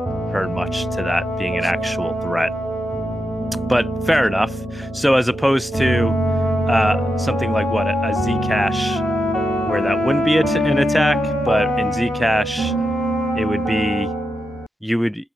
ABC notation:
X:1
M:12/8
L:1/8
Q:3/8=51
K:F#m
V:1 name="Grand piano"
A,,, E,, A c e A A,,, E,, A c e A | F,,,3 [Ace]3 C,,3 [Ace]3 | D,,3 [Bf]3 ^D,,3 [Af]3 |]
V:2 name="Bassoon"
A,8- A, z3 | A,3 B, C2 F2 E F E2 | D2 C B,2 z ^B,4- B, z |]